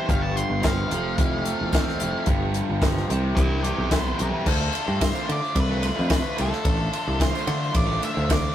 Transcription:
0.07 G1 G2 D3 F3 G3 B3 G4 F5, kick, closed hi-hat
0.22 A5
0.36 C6, closed hi-hat
0.50 G1
0.62 F3 F5, kick, snare, closed hi-hat, tambourine
0.90 F1 F2 C3 F3 A3 C4, closed hi-hat
1.18 F1 E4, kick, closed hi-hat
1.45 A4, closed hi-hat
1.61 E1
1.72 F2 C3 F3 A3 C4, kick, snare, closed hi-hat, tambourine
1.88 snare
2.00 F1 E4, closed hi-hat
2.26 G1 G2 D3 F3 G3 B3 G4, kick, closed hi-hat
2.54 closed hi-hat
2.69 G1
2.82 F3, kick, snare, closed hi-hat, tambourine
2.97 snare
3.09 C2 C3 E3 G3 E4 G4, closed hi-hat
3.35 C2 E4 B4 G5, kick, closed hi-hat
3.62 G4 B4 D5, closed hi-hat
3.78 B1
3.91 C3 E3 G3 B3 E4 G4 B4 C5, kick, snare, closed hi-hat, tambourine
4.18 B1 E4 A4, closed hi-hat
4.45 D2 D3 A3 D4 F4, kick, crash, tambourine
4.60 muted overdriven electric guitar stroke, tambourine
4.72 D3 A3 D4 F4, ride, tambourine
4.85 G2 A3 D4 F4, tambourine
5.00 D3 A3 D4 F4 C5, muted overdriven electric guitar stroke, kick, snare, ride, tambourine
5.12 A3 D4 F4, tambourine
5.16 D3
5.27 D3 A3 D4 F4, ride, tambourine
5.32 D5
5.40 A3 D4 F4, tambourine
5.55 C2, muted overdriven electric guitar stroke, kick, ride, tambourine
5.60 B4
5.68 D3 A3 D4 F4
5.82 D3 A3 D4 F4, ride, tambourine
5.96 F2 D3 A3 D4 F4, tambourine
6.10 D3 A3 D4 F4 B4, kick, snare, ride, tambourine
6.22 muted overdriven electric guitar stroke
6.36 C2 D3 A3 D4 F4, ride, tambourine
6.41 A4
6.51 A3 D4 F4, snare
6.64 A1 D3 A3 D4 F4, kick, ride, tambourine
6.77 muted overdriven electric guitar stroke
6.91 D3 A3 D4 F4, ride, tambourine
7.06 C2 A3 D4 F4, tambourine
7.18 D3 A3 D4 F4 C5, muted overdriven electric guitar stroke, kick, snare, ride, tambourine
7.31 D3 A3 D4 F4, tambourine
7.35 A3
7.45 D3 A3 D4 F4, ride
7.50 tambourine
7.58 A3 D4 F4
7.64 tambourine
7.72 A1 D5, muted overdriven electric guitar stroke, kick, ride
7.77 tambourine
7.86 D3 A3 D4 F4
8.01 D3 A3 D4 F4 E5, ride, tambourine
8.14 D2 D3 A3 D4 F4, tambourine
8.28 D3 A3 D4 F4 D5, kick, snare, ride, tambourine
8.44 muted overdriven electric guitar stroke

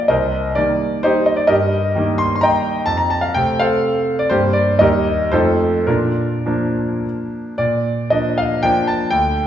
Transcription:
0.08 C2 A#4 C5 D#5
0.55 D#3 G3 A#3 D5
1.03 D#4 G4 C5
1.26 D#5
1.36 D5
1.47 G2 G4 A#4 D#5
1.96 D#3 G3 A#3
2.18 C6
2.36 C6
2.41 D#5 G5 A#5
2.86 F2 A5
2.97 A#5
3.10 A5
3.21 F5
3.34 C3 A3 C4 G5
3.59 A4 C5 F5
4.19 D5
4.30 G2 G3 A#3 G4 C5
4.53 D5
4.79 D#2 G3 A#3 D#4 G4 A#4 D#5
5.32 F2 F3 A3 D#4 F4 A4 C5
5.87 A#2 D4 F4 A#4
6.46 F3 A#3 D4
7.58 A#2 D5
8.10 F3 A#3 D4 D#5
8.38 F5
8.63 F3 A#3 D4 G5
8.87 A5
9.10 D2 G5

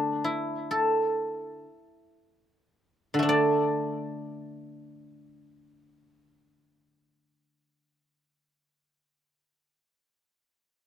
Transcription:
Already playing: D3 A3 D4 D5 E5
0.24 E4
0.71 A4
3.14 D3
3.19 A3 D4
3.29 D5

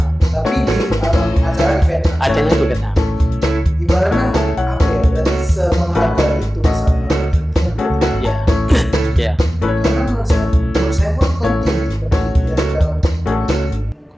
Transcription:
0.00 D#2
0.21 E2, kick, snare, tambourine
0.33 A1
0.45 A3 C#4 F#4 C#5, snare
0.56 C#2
0.67 A1 F#4 A4 C#5, snare, tambourine
0.79 snare
0.90 G#1, snare
1.02 snare
1.13 A1 A3 C#4 E4 C#5, kick, snare, crash, tambourine
1.36 B1, kick, closed hi-hat
1.58 C#2 E4 A4 C#5, snare, closed hi-hat, tambourine
1.71 closed hi-hat
1.82 D#2, kick, closed hi-hat
2.04 E2, kick, snare, closed hi-hat, tambourine
2.27 A1 A3 C#4 E4 C#5, closed hi-hat
2.49 C#2 E4 A4 C#5, snare, closed hi-hat, tambourine
2.73 G#1, snare, closed hi-hat
2.96 A1 A3 C#4 E4 A4, kick, snare, closed hi-hat, tambourine
3.20 B1, kick, closed hi-hat
3.32 closed hi-hat
3.42 C#2 E4 A4 C#5, snare, closed hi-hat, tambourine
3.65 D#2, kick, closed hi-hat
3.88 E2, kick, snare, closed hi-hat, tambourine
4.11 A1 A3 C#4 E4 C#5, closed hi-hat
4.34 C#2 E4 G#4 A4 C#5 E5 A5, snare, closed hi-hat, tambourine
4.57 B1 E4 C#5 F#5, closed hi-hat
4.80 A1 A3 C#4 F#4 C#5, kick, snare, closed hi-hat, tambourine
5.03 B1, kick, closed hi-hat
5.15 closed hi-hat
5.25 C#2 F#4 A4 C#5, snare, closed hi-hat, tambourine
5.49 D#2, kick, closed hi-hat
5.71 E2, kick, snare, closed hi-hat, tambourine
5.95 A1 A3 C#4 F#4 B4, closed hi-hat
6.17 C#2 F#4 A4 C#5, snare, closed hi-hat, tambourine
6.41 G#1, snare, closed hi-hat
6.64 A1 A3 C#4 F#4 D#5, kick, snare, closed hi-hat, tambourine
6.87 B1, kick, closed hi-hat
7.10 C#2 F#4 A4 C#5, snare, closed hi-hat, tambourine
7.33 D#2, kick, closed hi-hat
7.55 E2, kick, snare, closed hi-hat, tambourine
7.67 A1
7.78 A3 C#4 F#4 G#4, closed hi-hat
7.85 A4
7.90 C#2
8.01 F#4 A4 C#5 F#5, snare, closed hi-hat, tambourine
8.12 G#1
8.24 G#1 C#5 A5, snare, closed hi-hat
8.47 A1 A3 C#4 E4 C#5, kick, snare, closed hi-hat, tambourine
8.71 kick, closed hi-hat
8.92 C#2 E4 A4 C#5, snare, closed hi-hat, tambourine
9.04 closed hi-hat
9.16 D#2, kick, closed hi-hat
9.39 E2, kick, snare, closed hi-hat, tambourine
9.61 A1 A3 C#4 E4 B4, closed hi-hat
9.68 C#5
9.84 C#2 E4 A4 C#5, snare, closed hi-hat, tambourine
10.06 G#1, closed hi-hat
10.29 A1 A3 C#4 E4 C#5, kick, snare, closed hi-hat, tambourine
10.53 B1, kick, closed hi-hat
10.74 C#2 E4 A4 C#5, snare, closed hi-hat, tambourine
10.98 D#2, kick, closed hi-hat
11.21 E2, kick, snare, closed hi-hat, tambourine
11.43 A1 A3 C#4 E4 C#5, closed hi-hat
11.65 C#2 E4 A4 C#5, snare, closed hi-hat, tambourine
11.88 G#1, snare, closed hi-hat
12.11 A1 A3 C#4 F#4 C#5, kick, snare, closed hi-hat, tambourine
12.35 B1, kick, closed hi-hat
12.47 closed hi-hat
12.57 C#2 F#4 A4 C#5, snare, closed hi-hat, tambourine
12.69 closed hi-hat
12.81 D#2, kick, closed hi-hat
13.03 E2, kick, snare, closed hi-hat, tambourine
13.26 A1 A3 C#4 F#4 G#4, closed hi-hat
13.32 A4
13.48 C#2 F#4 A4 C#5, snare, closed hi-hat, tambourine
13.71 G#1, closed hi-hat

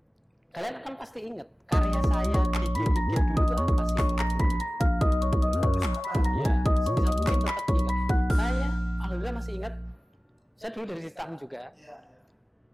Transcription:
1.72 A#1 D#5 D#6, kick, closed hi-hat
1.83 closed hi-hat
1.93 C#5 C#6, closed hi-hat
2.04 A#1, kick, closed hi-hat
2.13 D#5 D#6, closed hi-hat
2.24 C#2, closed hi-hat
2.34 A#1 C#5 C#6, kick, closed hi-hat
2.45 closed hi-hat
2.55 clap, closed hi-hat
2.66 closed hi-hat
2.75 A#2 B5 B6, closed hi-hat
2.86 A#1, kick, closed hi-hat
2.96 A#5 A#6, closed hi-hat
3.07 A#2
3.16 A#1 G#5 G#6, kick, closed hi-hat
3.37 A#1 D#5 D#6, kick, closed hi-hat
3.48 closed hi-hat
3.57 F2 C#5 C#6, closed hi-hat
3.68 A#1, kick, closed hi-hat
3.78 D#5 D#6, closed hi-hat
3.89 closed hi-hat
3.98 A#1 C#5 C#6, kick, clap, open hi-hat
4.09 closed hi-hat
4.19 A#5 A#6, clap, closed hi-hat
4.30 closed hi-hat
4.40 A#1 B5 B6, kick, closed hi-hat
4.50 closed hi-hat
4.60 A#5 A#6, closed hi-hat
4.80 A#1 F5 F6, kick, closed hi-hat
5.01 B1 D#5 D#6, kick, closed hi-hat
5.12 closed hi-hat
5.22 C#5 C#6, closed hi-hat
5.33 B1, kick, closed hi-hat
5.42 D#5 D#6, closed hi-hat
5.53 F#2, closed hi-hat
5.63 F#2 C#5 C#6, kick, closed hi-hat
5.74 closed hi-hat
5.83 A#1, clap, closed hi-hat
5.94 closed hi-hat
6.04 B5 B6, closed hi-hat
6.15 B1, kick, closed hi-hat
6.24 A#5 A#6, closed hi-hat
6.35 D#3
6.45 B1 G#5 G#6, kick, closed hi-hat
6.66 B1 D#5 D#6, kick, closed hi-hat
6.76 closed hi-hat
6.86 B2 C#5 C#6, closed hi-hat
6.97 B1, kick, closed hi-hat
7.07 D#5 D#6, closed hi-hat
7.12 closed hi-hat
7.17 D#2, closed hi-hat
7.22 closed hi-hat
7.27 B1 C#5 C#6, kick, clap, closed hi-hat, open hi-hat
7.34 closed hi-hat
7.41 closed hi-hat
7.48 B5 B6, clap, closed hi-hat
7.59 closed hi-hat
7.68 B1 C#5 C#6, kick, closed hi-hat
7.79 closed hi-hat
7.89 B5 B6, closed hi-hat
8.09 B1 F#5 F#6, kick, closed hi-hat
8.30 A#1 F6, kick, crash

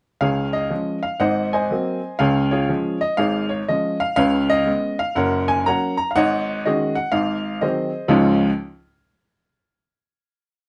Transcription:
0.21 C#2 C#3 G#4 C#5 F5
0.53 D#5
0.70 F3 G#3 C#4
1.03 F5
1.20 G#1 G#2 C5 D#5 F#5
1.53 C5 D#5 G#5
1.71 F#3 A#3 C4
2.19 C#2 C#3 G#4 C#5 F5
2.51 F4 G#4 C#5
2.69 F3 G#3 C#4
3.01 D#5
3.17 G#1 G#2 G#4 C#5 F5
3.49 C#5
3.68 F3 G#3 C#4 D#5
4.00 F5
4.16 C#2 C#3 B4 C#5 F5
4.50 D#5
4.66 G#3 B3 C#4
4.99 F5
5.15 F#1 F#2 A#4 C#5 F#5
5.48 G#5
5.66 F#3 A#3 C#4 C#5 F#5 A#5
5.97 A#5
6.11 F5
6.15 G#1 G#2 C#5 D#5 F#5
6.66 D#3 G#3 C#4 F#4 G#4 D#5
6.95 F#5
7.12 G#1 G#2 F5
7.61 D#3 F#3 C4 G#4 C5 D#5
8.08 C#2 G#2 F3 G#3 C#4 F4 C#5

